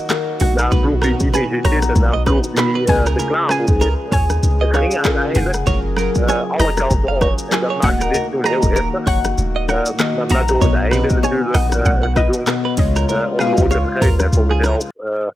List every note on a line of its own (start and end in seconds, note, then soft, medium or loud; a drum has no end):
0.00 0.09 D#3 medium
0.00 2.84 D#3 medium
0.00 0.68 F#3 medium
0.00 0.68 A#3 medium
0.00 0.10 D#4 medium
0.00 0.73 F4 medium
0.00 0.10 F#4 medium
0.00 2.84 F#4 medium
0.00 0.11 A#4 medium
0.00 0.37 D#5 medium
0.09 0.48 D#3 medium
0.09 0.48 D#4 medium
0.09 0.48 F#4 medium
0.09 0.49 A#4 medium
0.09 cross-stick loud
0.09 clap loud
0.09 high bongo medium
0.09 shaker medium
0.40 0.68 A#1 medium
0.40 0.53 F#4 medium
0.40 0.99 F#5 medium
0.40 open hi-hat medium
0.40 low bongo medium
0.40 low conga medium
0.40 shaker soft
0.59 cross-stick medium
0.59 shaker medium
0.70 1.14 B1 loud
0.70 0.92 B2 medium
0.70 2.86 F#3 medium
0.70 0.92 B3 medium
0.70 2.86 B3 medium
0.70 0.93 D#4 medium
0.70 0.93 F#4 medium
0.70 0.84 B4 loud
0.70 kick loud
0.70 low conga medium
0.70 shaker medium
1.01 1.79 B2 medium
1.01 1.79 B3 medium
1.01 1.79 D#4 medium
1.01 1.80 F#4 medium
1.01 1.15 A#4 medium
1.01 cross-stick loud
1.01 shaker medium
1.20 kick medium
1.20 shaker medium
1.34 1.45 B4 medium
1.34 1.48 G#5 loud
1.34 high bongo medium
1.34 low bongo medium
1.34 shaker medium
1.65 1.91 A#1 loud
1.65 1.76 C#5 medium
1.65 2.61 A#5 loud
1.65 cross-stick loud
1.65 open hi-hat medium
1.65 high bongo medium
1.65 shaker soft
1.82 cross-stick medium
1.82 high bongo soft
1.82 low bongo medium
1.82 shaker medium
1.95 2.38 B1 loud
1.95 kick loud
1.95 low conga medium
1.95 shaker medium
2.14 2.22 D#5 medium
2.26 2.38 B4 medium
2.26 kick medium
2.26 cross-stick loud
2.26 low bongo medium
2.26 shaker soft
2.44 shaker medium
2.56 2.88 B2 medium
2.56 2.88 B3 medium
2.56 2.89 D#4 medium
2.56 2.89 F#4 medium
2.56 2.72 B5 loud
2.56 cross-stick loud
2.56 clap loud
2.56 high bongo medium
2.56 shaker medium
2.75 2.84 B4 medium
2.87 3.15 C#2 loud
2.87 3.39 C#3 medium
2.87 7.79 C#3 medium
2.87 5.64 F3 medium
2.87 5.64 G#3 medium
2.87 3.40 C#4 medium
2.87 3.40 F4 medium
2.87 7.79 G#4 medium
2.87 3.40 G#4 medium
2.87 3.50 G#5 loud
2.87 kick loud
2.87 open hi-hat medium
2.87 low bongo medium
2.87 low conga medium
2.87 shaker soft
3.06 3.15 A#4 medium
3.06 cross-stick medium
3.06 shaker medium
3.19 3.31 A#4 loud
3.19 low conga medium
3.19 shaker medium
3.49 4.26 C#3 medium
3.49 4.27 C#4 medium
3.49 4.27 F4 medium
3.49 3.62 G#4 medium
3.49 4.27 B4 medium
3.49 4.12 G#5 loud
3.49 cross-stick loud
3.49 shaker medium
3.67 3.95 C#2 medium
3.67 kick medium
3.67 shaker medium
3.81 3.93 A#4 medium
3.81 high bongo medium
3.81 low bongo medium
3.81 shaker medium
4.12 4.39 D#2 medium
4.12 4.24 C#5 medium
4.12 4.70 G#5 loud
4.12 kick loud
4.12 mid tom loud
4.12 open hi-hat medium
4.12 high bongo medium
4.12 shaker medium
4.30 cross-stick medium
4.30 high bongo soft
4.30 low bongo medium
4.30 shaker medium
4.43 4.85 C#2 loud
4.43 low conga medium
4.43 shaker medium
4.61 4.70 D#5 medium
4.74 4.86 C#5 medium
4.74 5.38 F5 medium
4.74 cross-stick medium
4.74 low bongo medium
4.74 shaker soft
4.91 shaker medium
5.04 5.42 C#3 medium
5.04 5.43 C#4 medium
5.04 5.43 F4 medium
5.04 5.44 A#4 medium
5.04 kick medium
5.04 cross-stick loud
5.04 clap loud
5.04 high bongo medium
5.04 shaker medium
5.35 5.62 F1 medium
5.35 5.48 G#4 medium
5.35 5.94 F#5 medium
5.35 mid tom medium
5.35 open hi-hat medium
5.35 low bongo medium
5.35 low conga medium
5.35 shaker soft
5.54 cross-stick medium
5.54 shaker medium
5.66 6.09 F#1 loud
5.66 5.87 F#3 medium
5.66 12.74 F#3 medium
5.66 10.58 A#3 medium
5.66 5.87 C#4 medium
5.66 5.87 F4 medium
5.66 5.88 A#4 medium
5.66 5.79 C#5 loud
5.66 kick loud
5.66 low conga medium
5.66 shaker medium
5.96 6.74 F#3 medium
5.96 6.74 C#4 medium
5.96 6.74 F4 medium
5.96 6.10 A#4 medium
5.96 6.75 A#4 medium
5.96 cross-stick loud
5.96 shaker medium
6.15 kick medium
6.15 shaker medium
6.28 6.40 C#5 medium
6.28 6.58 G#5 loud
6.28 high bongo medium
6.28 low bongo medium
6.28 shaker medium
6.59 6.86 F1 loud
6.59 6.71 D#5 medium
6.59 7.55 A#5 loud
6.59 cross-stick loud
6.59 open hi-hat medium
6.59 high bongo medium
6.59 shaker medium
6.77 cross-stick medium
6.77 high bongo soft
6.77 low bongo medium
6.77 shaker medium
6.90 7.33 F#1 loud
6.90 kick loud
6.90 low conga medium
6.90 shaker medium
7.08 7.17 F5 medium
7.21 7.33 C#5 medium
7.21 kick loud
7.21 cross-stick medium
7.21 low bongo medium
7.21 shaker soft
7.38 shaker medium
7.51 7.83 F#3 medium
7.51 7.83 C#4 medium
7.51 7.83 F4 medium
7.51 7.84 A#4 medium
7.51 7.85 G#5 loud
7.51 cross-stick loud
7.51 clap loud
7.51 high bongo loud
7.51 shaker medium
7.70 7.79 C#5 medium
7.82 8.10 D#1 loud
7.82 8.34 D#3 medium
7.82 12.74 D#3 medium
7.82 8.34 A#3 medium
7.82 12.74 F#4 medium
7.82 8.35 F#4 medium
7.82 8.35 D#5 medium
7.82 8.47 F#5 loud
7.82 kick loud
7.82 open hi-hat medium
7.82 low bongo medium
7.82 low conga medium
7.82 shaker soft
8.01 8.10 A#4 medium
8.01 cross-stick medium
8.01 shaker medium
8.14 8.26 A#4 loud
8.14 low conga medium
8.14 shaker medium
8.44 9.21 D#3 medium
8.44 9.21 A#3 medium
8.44 9.22 F#4 medium
8.44 8.57 G#4 medium
8.44 9.22 D#5 medium
8.44 9.09 A#5 loud
8.44 cross-stick loud
8.44 shaker medium
8.62 8.90 D#1 medium
8.62 kick medium
8.62 shaker medium
8.76 8.88 A#4 medium
8.76 high bongo medium
8.76 low bongo medium
8.76 shaker medium
9.07 9.33 F#1 medium
9.07 9.19 C#5 medium
9.07 9.68 F#5 loud
9.07 kick loud
9.07 open hi-hat medium
9.07 high bongo medium
9.07 shaker medium
9.25 cross-stick medium
9.25 high bongo soft
9.25 low bongo medium
9.25 shaker medium
9.38 9.80 D#1 loud
9.38 low conga medium
9.38 shaker medium
9.56 9.64 D#5 medium
9.68 9.81 A#4 medium
9.68 10.33 F#5 loud
9.68 cross-stick loud
9.68 low bongo medium
9.68 shaker soft
9.86 shaker medium
9.98 10.37 D#3 medium
9.98 10.38 A#3 medium
9.98 10.38 F#4 medium
9.98 10.39 D#5 medium
9.98 cross-stick loud
9.98 clap loud
9.98 high bongo medium
9.98 shaker medium
10.30 10.57 A#1 medium
10.30 10.42 F#4 medium
10.30 11.20 A#5 loud
10.30 open hi-hat medium
10.30 low bongo medium
10.30 low conga medium
10.30 shaker medium
10.48 cross-stick medium
10.48 shaker medium
10.60 11.04 B1 loud
10.60 10.82 B2 medium
10.60 10.82 B3 medium
10.60 12.76 B3 medium
10.60 10.82 F#4 medium
10.60 10.73 C#5 loud
10.60 10.83 D#5 medium
10.60 kick medium
10.60 low conga medium
10.60 shaker medium
10.91 11.68 B2 medium
10.91 11.69 B3 medium
10.91 11.69 F#4 medium
10.91 11.04 B4 medium
10.91 11.70 D#5 medium
10.91 cross-stick loud
10.91 shaker medium
11.10 kick medium
11.10 shaker medium
11.23 11.35 C#5 medium
11.23 11.56 G#5 medium
11.23 high bongo medium
11.23 low bongo medium
11.23 shaker medium
11.54 11.81 A#1 loud
11.54 11.66 D#5 medium
11.54 11.84 F#5 medium
11.54 cross-stick loud
11.54 open hi-hat medium
11.54 high bongo medium
11.54 shaker medium
11.72 cross-stick medium
11.72 high bongo soft
11.72 low bongo medium
11.72 shaker medium
11.85 12.27 B1 loud
11.85 12.17 F#5 loud
11.85 kick loud
11.85 low conga medium
11.85 shaker medium
12.03 12.12 F#5 medium
12.16 12.28 B4 medium
12.16 12.74 D#5 medium
12.16 kick loud
12.16 cross-stick loud
12.16 low bongo medium
12.16 shaker soft
12.33 shaker medium
12.46 12.77 B2 medium
12.46 12.78 B3 medium
12.46 12.78 F#4 medium
12.46 12.79 B4 medium
12.46 cross-stick loud
12.46 clap loud
12.46 high bongo medium
12.46 shaker medium
12.65 12.74 B4 medium
12.77 13.05 C#2 loud
12.77 13.29 C#3 medium
12.77 14.91 C#3 medium
12.77 14.91 F3 medium
12.77 13.29 G#3 medium
12.77 14.91 G#3 medium
12.77 14.91 F4 medium
12.77 13.30 F4 medium
12.77 13.30 C#5 medium
12.77 13.36 D#5 medium
12.77 kick loud
12.77 open hi-hat medium
12.77 low bongo medium
12.77 low conga medium
12.77 shaker soft
12.96 13.05 A#4 medium
12.96 cross-stick medium
12.96 shaker medium
13.09 13.21 A#4 loud
13.09 low conga medium
13.09 shaker medium
13.39 14.16 C#3 medium
13.39 14.16 G#3 medium
13.39 13.48 D#4 medium
13.39 13.52 G#4 medium
13.39 14.17 B4 medium
13.39 13.69 F5 loud
13.39 cross-stick loud
13.39 shaker medium
13.47 14.20 F4 medium
13.57 13.85 C#2 medium
13.57 kick medium
13.57 shaker medium
13.71 13.83 C#5 medium
13.71 14.60 F5 medium
13.71 high bongo medium
13.71 low bongo medium
13.71 shaker medium
14.02 14.28 D#2 medium
14.02 14.14 A#4 medium
14.02 kick loud
14.02 mid tom loud
14.02 open hi-hat medium
14.02 high bongo medium
14.02 shaker medium
14.19 cross-stick medium
14.19 high bongo soft
14.19 low bongo medium
14.19 shaker medium
14.33 14.75 C#2 loud
14.33 low conga medium
14.33 shaker medium
14.51 14.64 G#4 medium
14.63 14.75 A#4 medium
14.63 cross-stick loud
14.63 low bongo medium
14.63 shaker soft
14.81 shaker medium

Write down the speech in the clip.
naar een ploeg die niet meer zit zitten. Naar een ploeg die er klaar voor is. Het ging uiteindelijk eh, alle kanten op. En dat maakte dit seizoen heel heftig. Eh, maar, maar door het einde natuurlijk eh, een seizoen eh, om nooit te vergeten. En voor mezelf